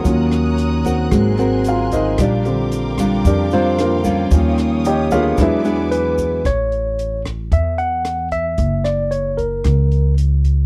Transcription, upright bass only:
0.05 1.08 D#2 medium
1.12 2.14 G#1 medium
2.19 3.21 A#1 medium
3.25 4.27 F2 medium
4.31 5.34 D#2 medium
5.38 6.41 E2 medium
6.45 7.47 A1 medium
7.52 8.54 E2 medium
8.58 9.61 F#1 medium
9.65 10.65 C#2 medium

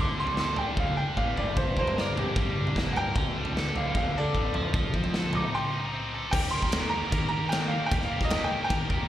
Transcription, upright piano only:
0.00 0.17 D6 medium
0.20 0.38 C6 medium
0.40 0.58 C6 medium
0.59 0.77 G5 medium
0.80 0.98 F5 medium
0.97 1.16 G5 medium
1.17 1.36 F5 medium
1.38 1.56 D5 medium
1.57 1.76 C5 medium
1.79 1.97 C5 medium
1.99 2.17 D5 medium
2.19 2.56 G4 medium
2.93 2.95 F#5 medium
2.97 3.73 G5 loud
3.77 3.95 F5 medium
3.97 4.15 F5 medium
4.17 4.91 A4 medium
4.17 4.93 D5 loud
5.35 5.53 D6 medium
5.54 6.29 G5 medium
5.54 6.31 C6 medium
6.31 6.52 G5 medium
6.51 6.88 C6 medium
6.89 7.27 A#5 medium
7.28 7.50 A#5 medium
7.49 7.71 G5 medium
7.68 7.90 F5 medium
7.86 8.07 G5 medium
8.05 8.28 F5 medium
8.24 8.45 D#5 medium
8.44 8.63 G5 medium
8.64 9.08 G5 medium

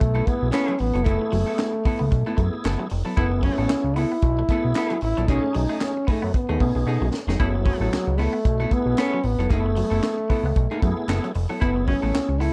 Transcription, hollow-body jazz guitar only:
0.00 muted hollow-body jazz guitar stroke soft
0.15 0.25 B3 medium
0.15 0.25 E4 medium
0.15 0.26 A4 medium
0.26 muted hollow-body jazz guitar stroke soft
0.41 muted hollow-body jazz guitar stroke soft
0.51 0.72 B3 medium
0.51 0.73 E4 medium
0.51 0.73 A4 medium
0.78 muted hollow-body jazz guitar stroke soft
0.94 1.03 B3 medium
0.94 1.04 E4 medium
0.94 1.05 A4 medium
1.04 1.25 B3 medium
1.04 1.20 E4 loud
1.04 1.19 A4 medium
1.21 muted hollow-body jazz guitar stroke soft
1.32 muted hollow-body jazz guitar stroke soft
1.46 1.57 B3 medium
1.46 1.58 E4 medium
1.46 1.58 A4 medium
1.59 muted hollow-body jazz guitar stroke soft
1.73 muted hollow-body jazz guitar stroke soft
1.85 2.05 B3 medium
1.85 2.00 E4 medium
1.85 1.99 A4 medium
2.00 muted hollow-body jazz guitar stroke soft
2.12 muted hollow-body jazz guitar stroke soft
2.26 2.38 B3 medium
2.26 2.38 E4 medium
2.26 2.39 A4 medium
2.39 muted hollow-body jazz guitar stroke soft
2.54 muted hollow-body jazz guitar stroke soft
2.64 2.84 B3 medium
2.64 2.85 E4 medium
2.64 2.85 A4 medium
2.91 muted hollow-body jazz guitar stroke soft
3.05 3.15 B3 medium
3.05 3.16 E4 medium
3.05 3.17 A4 medium
3.16 3.37 B3 medium
3.16 3.32 E4 medium
3.16 3.30 A4 loud
3.32 muted hollow-body jazz guitar stroke soft
3.43 muted hollow-body jazz guitar stroke soft
3.58 3.70 B3 medium
3.58 3.70 E4 medium
3.58 3.71 A4 medium
3.71 muted hollow-body jazz guitar stroke soft
3.86 muted hollow-body jazz guitar stroke soft
3.97 4.16 B3 medium
3.97 4.13 E4 medium
3.97 4.11 A4 medium
4.13 muted hollow-body jazz guitar stroke soft
4.23 muted hollow-body jazz guitar stroke soft
4.39 muted hollow-body jazz guitar stroke soft
4.50 4.69 B3 medium
4.50 4.65 E4 medium
4.50 4.64 A4 medium
4.65 muted hollow-body jazz guitar stroke soft
4.76 4.96 B3 medium
4.76 4.96 E4 medium
4.76 4.97 A4 medium
5.03 muted hollow-body jazz guitar stroke soft
5.17 5.28 B3 medium
5.17 5.29 E4 medium
5.17 5.30 A4 medium
5.29 5.48 A3 loud
5.29 5.44 D#4 loud
5.29 5.43 G#4 medium
5.44 muted hollow-body jazz guitar stroke soft
5.55 muted hollow-body jazz guitar stroke soft
5.70 5.80 A3 medium
5.70 5.81 D#4 medium
5.70 5.82 G#4 medium
5.82 muted hollow-body jazz guitar stroke soft
5.97 muted hollow-body jazz guitar stroke soft
6.08 6.28 A3 medium
6.08 6.23 D#4 medium
6.08 6.22 G#4 medium
6.23 muted hollow-body jazz guitar stroke soft
6.35 muted hollow-body jazz guitar stroke soft
6.49 6.60 A3 medium
6.49 6.61 D#4 medium
6.49 6.61 G#4 medium
6.62 muted hollow-body jazz guitar stroke soft
6.75 muted hollow-body jazz guitar stroke soft
6.87 7.06 A3 medium
6.87 7.07 D#4 medium
6.87 7.07 G#4 medium
7.13 muted hollow-body jazz guitar stroke soft
7.28 7.39 A3 medium
7.28 7.40 D#4 medium
7.28 7.41 G#4 medium
7.40 7.59 B3 medium
7.40 7.54 E4 medium
7.40 7.53 A4 medium
7.54 muted hollow-body jazz guitar stroke soft
7.66 muted hollow-body jazz guitar stroke medium
7.81 7.91 B3 medium
7.81 7.91 E4 medium
7.81 7.92 A4 medium
7.92 muted hollow-body jazz guitar stroke soft
8.07 muted hollow-body jazz guitar stroke medium
8.18 8.38 B3 medium
8.18 8.34 E4 medium
8.18 8.33 A4 medium
8.34 muted hollow-body jazz guitar stroke soft
8.46 muted hollow-body jazz guitar stroke soft
8.60 8.71 B3 medium
8.60 8.72 E4 medium
8.60 8.72 A4 medium
8.72 muted hollow-body jazz guitar stroke soft
8.87 muted hollow-body jazz guitar stroke soft
8.98 9.17 B3 medium
8.98 9.18 E4 medium
8.98 9.18 A4 medium
9.24 muted hollow-body jazz guitar stroke soft
9.39 9.48 B3 medium
9.39 9.50 E4 medium
9.39 9.50 A4 medium
9.50 9.71 B3 medium
9.50 9.64 E4 medium
9.50 9.63 A4 medium
9.65 muted hollow-body jazz guitar stroke soft
9.75 muted hollow-body jazz guitar stroke soft
9.90 10.01 B3 medium
9.90 10.02 E4 medium
9.90 10.03 A4 medium
10.03 muted hollow-body jazz guitar stroke soft
10.18 muted hollow-body jazz guitar stroke soft
10.30 10.49 B3 medium
10.30 10.45 E4 medium
10.30 10.44 A4 medium
10.45 muted hollow-body jazz guitar stroke soft
10.56 muted hollow-body jazz guitar stroke soft
10.71 10.81 B3 medium
10.71 10.81 E4 medium
10.71 10.82 A4 medium
10.82 muted hollow-body jazz guitar stroke soft
10.97 muted hollow-body jazz guitar stroke soft
11.08 11.28 B3 medium
11.08 11.29 E4 loud
11.08 11.29 A4 loud
11.35 muted hollow-body jazz guitar stroke soft
11.49 11.59 B3 medium
11.49 11.60 E4 medium
11.49 11.61 A4 medium
11.60 11.81 B3 medium
11.60 11.75 E4 loud
11.60 11.74 A4 loud
11.75 muted hollow-body jazz guitar stroke soft
11.86 muted hollow-body jazz guitar stroke soft
12.02 12.13 B3 medium
12.02 12.14 E4 medium
12.02 12.14 A4 medium
12.14 muted hollow-body jazz guitar stroke medium
12.29 muted hollow-body jazz guitar stroke soft
12.40 12.53 B3 medium
12.40 12.53 E4 medium
12.40 12.53 A4 medium

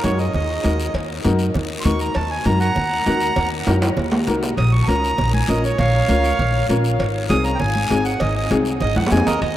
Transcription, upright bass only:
0.04 0.28 F#2 loud
0.34 0.59 D#2 medium
0.65 0.89 D#2 medium
0.94 1.19 D#2 loud
1.25 1.49 F#2 loud
1.55 1.79 D#2 medium
1.85 2.09 D#2 medium
2.16 2.40 D#2 loud
2.46 2.70 F#2 loud
2.76 3.01 D#2 medium
3.07 3.31 D#2 medium
3.37 3.61 D#2 loud
3.67 3.91 F#2 loud
3.97 4.22 D#2 medium
4.27 4.51 C2 medium
4.57 4.82 A#1 loud
4.88 5.12 C#2 loud
5.19 5.43 A#1 medium
5.49 5.73 A#1 medium
5.79 6.03 A#1 loud
6.09 6.33 C#2 loud
6.39 6.63 A#1 medium
6.69 6.93 A#1 medium
6.99 7.24 G#1 loud
7.30 7.54 C2 loud
7.61 7.85 G#1 medium
7.91 8.15 G#1 loud
8.21 8.45 G#1 loud
8.51 8.75 C2 loud
8.82 8.94 G#1 medium
8.97 9.10 F#2 medium
9.12 9.25 F2 medium
9.27 9.40 D#2 medium
9.42 9.56 D#2 loud

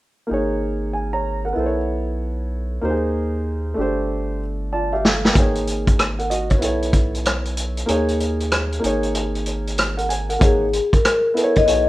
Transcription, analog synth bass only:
0.31 1.53 G#1 medium
1.57 2.79 B1 medium
2.83 3.74 D#2 medium
3.78 5.32 G1 medium
5.36 6.58 G#1 medium
6.62 7.84 B1 medium
7.89 8.79 D#2 medium
8.84 10.37 G#1 medium
10.41 10.80 G#1 loud
11.57 11.65 A#1 medium
11.68 11.88 B1 loud

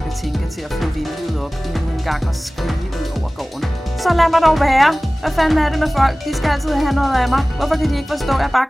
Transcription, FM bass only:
0.00 0.19 F#1 medium
0.24 0.33 B1 loud
0.35 0.45 G1 loud
0.71 1.02 E1 loud
1.52 1.84 E1 medium
1.88 2.07 B1 medium
2.11 2.20 E1 loud
2.22 2.32 C2 loud
2.58 3.13 G1 loud
3.86 3.97 B1 medium
4.10 4.20 G1 loud
4.46 4.77 E1 loud
5.27 5.59 E1 medium
5.63 5.82 B1 medium
5.86 5.95 E1 loud
5.97 6.07 C2 loud
6.33 6.88 G1 loud
7.14 7.47 B1 medium
7.50 7.69 F#1 loud
7.74 7.83 B1 loud
7.85 7.95 G1 loud
8.20 8.52 E1 loud

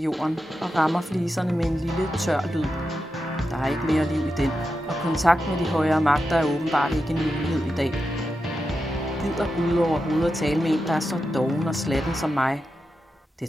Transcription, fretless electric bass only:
1.63 2.07 C2 medium
2.14 2.58 G2 medium
2.63 2.86 C2 medium
3.39 3.83 A#1 medium
3.91 4.34 F2 medium
4.39 4.62 A#1 medium
5.14 5.59 C2 medium
5.66 6.10 G2 medium
6.16 6.39 C2 loud
6.92 7.37 A#1 medium
7.42 7.87 F2 medium
7.94 8.16 A#1 medium
8.70 11.85 C2 medium
11.95 12.16 C2 medium

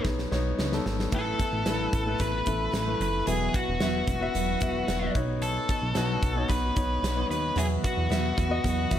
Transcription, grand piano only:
0.00 0.31 B3 medium
0.00 0.32 D#4 medium
0.00 0.32 C#5 medium
0.00 1.14 D#5 medium
0.31 0.65 B3 medium
0.31 0.65 D#4 medium
0.31 0.65 C#5 medium
0.72 1.05 B3 medium
0.72 1.06 D#4 medium
0.72 1.06 A4 medium
1.12 1.90 A2 soft
1.12 1.90 E3 soft
1.12 1.57 A3 medium
1.12 1.57 E4 medium
1.12 1.58 B4 medium
1.67 2.00 A3 medium
1.67 2.00 E4 medium
1.67 2.01 B4 medium
2.06 2.40 A3 medium
2.06 2.40 E4 medium
2.06 2.41 B4 medium
2.46 2.80 A3 medium
2.46 2.80 E4 medium
2.46 2.81 A4 medium
2.86 3.20 A3 medium
2.86 3.21 E4 medium
2.86 3.21 B4 medium
3.27 4.04 B2 medium
3.27 3.72 B3 medium
3.27 3.72 F#4 medium
3.27 3.72 E5 medium
3.80 4.14 B3 medium
3.80 4.14 F#4 medium
3.80 4.15 E5 medium
4.21 4.54 B3 medium
4.21 4.55 F#4 medium
4.21 4.55 E5 loud
4.60 4.94 B3 medium
4.60 4.95 F#4 medium
4.60 4.96 E5 medium
5.01 5.13 B3 medium
5.01 5.16 F#4 medium
5.01 5.16 E5 medium
5.14 5.82 B3 medium
5.14 5.82 D#4 medium
5.14 5.83 C#5 medium
5.95 6.29 B3 medium
5.95 6.30 D#4 medium
5.95 6.30 F#4 medium
6.36 6.69 B3 medium
6.36 6.70 D#4 medium
6.36 6.70 C#5 medium
6.75 7.09 B3 medium
6.75 7.10 D#4 medium
6.75 7.10 C#5 medium
7.16 7.49 B3 medium
7.16 7.50 D#4 medium
7.16 7.50 C#5 medium
7.56 8.33 B2 medium
7.56 8.01 B3 medium
7.56 8.01 F#4 medium
7.56 8.02 E5 medium
8.09 8.43 B3 medium
8.09 8.44 F#4 medium
8.09 8.44 E5 medium
8.49 8.83 B3 medium
8.49 8.84 F#4 medium
8.49 8.84 D#5 loud
8.90 8.98 B3 medium
8.90 8.98 F#4 medium
8.90 8.98 E5 medium

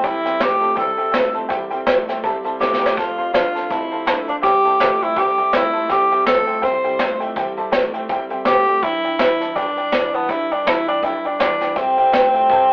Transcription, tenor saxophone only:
0.05 0.44 E4 loud
0.42 0.78 G4 loud
0.78 1.31 A4 medium
2.60 2.99 G4 medium
2.97 3.33 F4 medium
3.33 3.72 F4 medium
3.71 4.28 E4 medium
4.29 4.35 D4 medium
4.43 5.04 G4 loud
5.03 5.20 E4 medium
5.18 5.54 G4 medium
5.55 5.93 E4 loud
5.91 6.25 G4 loud
6.26 6.65 A4 loud
6.64 7.21 C5 medium
8.47 8.84 G4 loud
8.83 9.20 E4 loud
9.21 9.57 E4 loud
9.56 10.16 D4 medium
10.14 10.32 B3 medium
10.31 10.54 E4 loud
10.52 10.70 D4 medium
10.68 10.87 E4 loud
10.88 11.06 D4 loud
11.04 11.28 E4 medium
11.26 11.40 D4 medium
11.42 11.79 D4 medium
11.77 12.72 C4 loud

